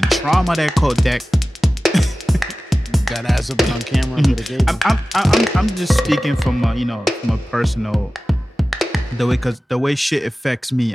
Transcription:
0.03 finger snap, kick, closed hi-hat
0.12 snare, closed hi-hat
0.33 kick, closed hi-hat
0.47 closed hi-hat
0.55 closed hi-hat
0.68 finger snap
0.77 kick, closed hi-hat
0.90 closed hi-hat
0.96 kick, closed hi-hat
0.98 closed hi-hat
1.03 closed hi-hat
1.06 closed hi-hat
1.12 closed hi-hat
1.20 open hi-hat
1.34 kick, closed hi-hat
1.42 closed hi-hat
1.55 closed hi-hat
1.64 kick, closed hi-hat
1.77 closed hi-hat
1.85 finger snap, snare, closed hi-hat
1.99 kick
2.03 closed hi-hat
2.21 closed hi-hat
2.29 kick, open hi-hat
2.42 finger snap
2.51 closed hi-hat
2.72 kick, closed hi-hat
2.86 closed hi-hat
2.94 kick, open hi-hat
3.08 finger snap, closed hi-hat
3.16 closed hi-hat
3.29 kick, closed hi-hat
3.38 closed hi-hat
3.51 closed hi-hat
3.59 finger snap, kick, snare, closed hi-hat
3.64 closed hi-hat
3.66 closed hi-hat
3.81 closed hi-hat
3.94 kick, closed hi-hat
4.03 closed hi-hat
4.24 kick, closed hi-hat
4.38 closed hi-hat
4.46 closed hi-hat
4.60 kick, closed hi-hat
4.68 open hi-hat
4.82 finger snap, closed hi-hat
4.90 kick, closed hi-hat
5.11 closed hi-hat
5.15 closed hi-hat
5.18 closed hi-hat
5.22 kick, closed hi-hat
5.25 kick, closed hi-hat
5.27 kick, closed hi-hat
5.29 kick, closed hi-hat
5.31 snare, closed hi-hat
5.33 snare, closed hi-hat
5.40 snare
5.43 finger snap, snare, closed hi-hat
5.55 kick
5.69 closed hi-hat
5.77 open hi-hat
5.90 kick, cross-stick
5.96 cross-stick
5.99 cross-stick, closed hi-hat
6.05 cross-stick, closed hi-hat
6.12 cross-stick
6.17 cross-stick
6.25 cross-stick
6.34 kick
6.39 finger snap, kick
6.46 kick
6.64 kick
7.07 snare
7.29 kick
7.64 kick
7.94 kick
8.16 finger snap
8.29 kick
8.59 kick
8.73 finger snap
8.81 snare
8.94 finger snap, kick
9.31 kick

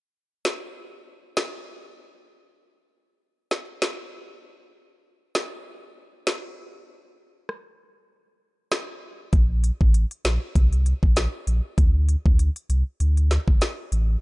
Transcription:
0.45 snare
1.37 snare
3.51 snare
3.82 snare
5.35 snare
6.27 snare
7.49 cross-stick
8.72 cross-stick, snare
9.33 A#1, kick, closed hi-hat
9.64 closed hi-hat
9.81 A1, kick
9.94 closed hi-hat
10.11 closed hi-hat
10.25 A#1, snare, closed hi-hat
10.55 C2, kick, closed hi-hat
10.73 closed hi-hat
10.86 closed hi-hat
11.03 A#1, kick
11.16 snare, closed hi-hat
11.47 A#1, closed hi-hat
11.78 D2, kick, closed hi-hat
12.09 closed hi-hat
12.26 D2, kick
12.39 closed hi-hat
12.56 closed hi-hat
12.69 C2, closed hi-hat
13.00 D2, closed hi-hat
13.17 closed hi-hat
13.31 snare, closed hi-hat
13.48 G1, kick
13.61 snare, closed hi-hat
13.92 A1, closed hi-hat

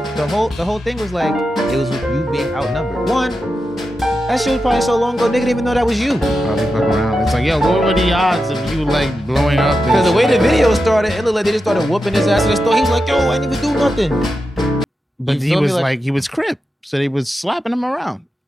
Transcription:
Already playing: D2 G#4 F5
0.04 snare
0.15 snare
0.28 snare, hi-hat pedal
0.51 kick, crash
0.61 C2, brush sweep
0.97 snare, hi-hat pedal
1.20 G3 A#3 D4 D#4 A#4 G5, muted upright bass stroke
1.31 G1 F5, brush sweep
1.37 A#4
1.56 G3 A#3 D4 F4 D5, snare, ride
1.61 F4
1.67 C2, hi-hat pedal
1.91 snare
2.02 D2 F4 C5, brush sweep
2.27 D4 A#4
2.38 F4 C5, snare, hi-hat pedal
2.48 F#2
2.60 A2 D#5, snare
2.65 F#4
2.72 A#1 F5, brush sweep
2.77 A#4
2.95 F#3 A#3 C4 F4
3.07 snare, hi-hat pedal
3.29 G#1, snare
3.41 G1 F3 A3 A#3 D4, brush sweep
3.77 snare, hi-hat pedal
3.99 G5, kick, ride
4.04 A#4
4.12 A#1, brush sweep
4.36 A4 F5
4.47 G1, snare, hi-hat pedal
4.70 E3 G3 A#3 C#4 A#4 G5, snare
4.82 F#1, brush sweep
5.17 E3 G3 A#3 C#4, snare, hi-hat pedal
5.40 snare
5.51 C#2, brush sweep
5.75 kick
5.87 snare, hi-hat pedal
5.98 snare
6.10 muted upright bass stroke, mid tom
6.21 D2 D3 F#3 A3 C#4, brush sweep, kick, snare, crash
6.56 B1 D4 D5, snare, hi-hat pedal
6.78 D3 F#3 A3 C#4
6.82 E4 E5
6.90 C#2 E4 A4 C#5 E5, brush sweep, snare
7.13 D5 F#5
7.17 F#4
7.25 D2, snare, hi-hat pedal
7.49 kick, snare
7.60 A1 E3 G3 A#3 C#4 A4 A5, brush sweep, snare
7.65 C#5 E5
7.82 C#5 E5
7.87 E4
7.95 A#1, snare, hi-hat pedal
8.18 F#4 F#5, muted upright bass stroke, snare
8.30 A1 E4 G4 C#5 E5, brush sweep, snare
8.54 snare
8.65 G1, snare, hi-hat pedal
8.86 E3 F#3 A3 C#4, snare
8.99 D2, brush sweep, snare
9.35 C#2 D4 D5, snare, hi-hat pedal
9.57 E3 F#3 A3 C#4 E4 C#5 E5
9.68 D2, brush sweep, snare
9.82 snare
9.89 E3 F#3 A3 C#4 A5, snare
9.94 A4 F#5
10.04 E2, snare, hi-hat pedal
10.24 F#5, snare
10.29 F#4 B4 D#5
10.39 C#2 E3 F#3 B3 E4, brush sweep, snare
10.51 snare
10.59 E5, snare
10.64 E4 B4
10.73 E2, snare, hi-hat pedal
11.08 F#2, brush sweep, snare
11.32 muted upright bass stroke
11.44 G2, snare, hi-hat pedal
11.66 E3 A3 C#4 E4, snare
11.78 B2, brush sweep, snare
12.02 snare
12.13 A2 D#3 G#3 C4 C#4 D5, snare, hi-hat pedal
12.17 D4
12.36 E3 A3 C#4 D4 E4 A4 E5, kick, crash
12.48 F#2, brush sweep
12.72 A4 D5 A5
12.83 E2, snare, hi-hat pedal
13.09 F4 A4 C5 F5
13.18 D2, brush sweep, snare
13.52 A1, snare, hi-hat pedal
13.66 snare
13.74 F3 A3 B3 D4, snare
13.87 G1, brush sweep, snare
14.11 F3 A3 B3 D4
14.21 B1, snare, hi-hat pedal
14.56 C2 E3 G3 A3 D4, brush sweep, snare
14.80 snare

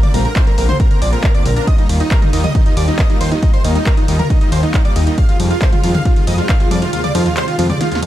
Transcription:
0.03 D2 D5 D6, closed hi-hat, mid tom
0.14 A#1 D3 G3 A#3 C4 F4 A#4 A#5, open hi-hat
0.25 D3 A#4 A#5, closed hi-hat
0.36 D2 D3 A#3 C4 F4 C5 C6, kick, clap, closed hi-hat
0.47 G3 A#4 A#5, closed hi-hat
0.58 A#1 D3 A#3 C4 F4 A#4 A#5, open hi-hat
0.69 D2 C5 C6, closed hi-hat, mid tom
0.80 D3 G3 A#3 C4 F4 A#4 A#5, kick, closed hi-hat
0.91 D3 A#3 C4 F4 A#4 A#5, closed hi-hat
1.02 A#1 G#3 D5 D6, open hi-hat
1.13 A#2 D3 A#3 C4 F4 A#4 A#5, closed hi-hat
1.24 A#4 A#5, kick, clap, closed hi-hat
1.34 D2 D3 A#3 C4 F4 D5 D6, closed hi-hat
1.45 A#1 D3 A#4 A#5, open hi-hat
1.56 D3 A#3 C4 D4 F4 A#4 A#5, closed hi-hat
1.67 D#2 D#3 G3 A#3 F4 D#5 D#6, kick, closed hi-hat, ride
1.78 G3 D#4 D#5, closed hi-hat
1.89 D#2 D#3 G3 A#3 F4, open hi-hat, ride
2.00 D#2 D#4 D#5, closed hi-hat
2.11 D#3 G3 A#3 F4 A#4 A#5, kick, clap, closed hi-hat, ride
2.22 D#3 D#4 D#5, closed hi-hat, mid tom
2.33 D#2 D#3 G3 A#3 D#4 F4 D#5, open hi-hat, ride
2.44 G3 D#5 D#6, closed hi-hat, mid tom
2.55 D#3 G3 A#3 D#4 F4 D#5, kick, closed hi-hat, ride
2.66 D#2 D#3 G3 A#3 D#4 F4 D#5, closed hi-hat
2.77 D#2 G3 D5 D6, open hi-hat, ride
2.88 D#3 G3 A#3 D#4 F4 D#5, closed hi-hat
2.99 D#2 D#5 D#6, kick, clap, closed hi-hat, ride
3.10 D#3 G3 A#3 D#4 F4 D#5, closed hi-hat
3.21 D#2 D#3 C5 C6, open hi-hat, ride
3.31 D#2 D#3 G3 A#3 D#4 F4 D#5, closed hi-hat
3.42 D#3 G3 A#3 D#4 F4 D#5, kick, closed hi-hat, ride
3.53 D#3 C5 C6, closed hi-hat
3.64 D#2 D#3 G3 A#3 D#4 F4 D#5, open hi-hat, ride
3.75 G3 D#4 D#5, closed hi-hat
3.86 D#3 G3 A#3 F4 A#4 A#5, kick, clap, closed hi-hat, ride
3.97 D#2 D#4 D#5, closed hi-hat
4.08 D#2 D#3 G3 A#3 D#4 F4 D#5, open hi-hat, ride
4.19 D#3 A#4 A#5, closed hi-hat, mid tom
4.30 D#2 D#3 G3 A#3 D#4 F4 D#5, kick, closed hi-hat, ride
4.41 D#3 G3 A#3 D#4 F4 D#5, closed hi-hat
4.52 D#2 D#3 C5 C6, open hi-hat, ride
4.63 D#2 D#3 G3 A#3 D#4 F4 D#5, closed hi-hat
4.74 G3 D#4 D#5, kick, clap, closed hi-hat, ride
4.85 D#3 G3 A#3 F4 D5 D6, closed hi-hat
4.96 D#2 D#4 D#5, open hi-hat, ride
5.07 D#3 G3 A#3 D#4 F4 D#5, closed hi-hat
5.18 C3 D#3 F3 G#3 F4 F5 F6, kick, closed hi-hat, ride
5.29 D#2 F4 F5, closed hi-hat
5.40 F2 C3 F3 G3 G#3 F4, open hi-hat, ride
5.50 D#3 F4 F5, closed hi-hat
5.61 D#2 C3 F3 G#3 F4 C5 C6, kick, clap, closed hi-hat, ride
5.72 G3 F4 F5, closed hi-hat, mid tom
5.83 F2 C3 D#3 F3 G#3 F4 F5, open hi-hat, ride
5.94 D#2 F5 F6, closed hi-hat, mid tom
6.05 C3 F3 G3 G#3 F4 F5, kick, closed hi-hat, ride
6.16 C3 D#3 F3 G#3 F4 F5, closed hi-hat
6.27 D#2 F2 D#5 D#6, open hi-hat, ride
6.38 C3 F3 G3 G#3 F4 F5, closed hi-hat
6.49 D#3 F5 F6, kick, clap, closed hi-hat, ride
6.60 D#2 C3 F3 G#3 F4 F5, closed hi-hat
6.71 F2 G3 D5 D6, open hi-hat, ride
6.82 C3 D#3 F3 G#3 F4 F5, closed hi-hat
6.93 D#2 C3 F3 G#3 F4 F5, closed hi-hat, ride
7.04 G3 D5 D6, closed hi-hat, mid tom
7.15 F2 C3 D#3 F3 G#3 F4 F5, open hi-hat, ride
7.26 D#2 F4 F5, closed hi-hat
7.37 C3 F3 G3 G#3 F4 C5 C6, clap, closed hi-hat, ride
7.48 D#3 F4 F5, closed hi-hat
7.59 D#2 F2 C3 F3 G#3 F4 F5, open hi-hat, ride
7.70 G3 D5 D6, closed hi-hat, mid tom
7.80 C3 D#3 F3 G#3 F4 F5, snare, closed hi-hat, ride
7.91 D#2 C3 F3 G#3 F4 F5, snare, closed hi-hat
8.02 F2 A#3 F5 F6, open hi-hat, ride

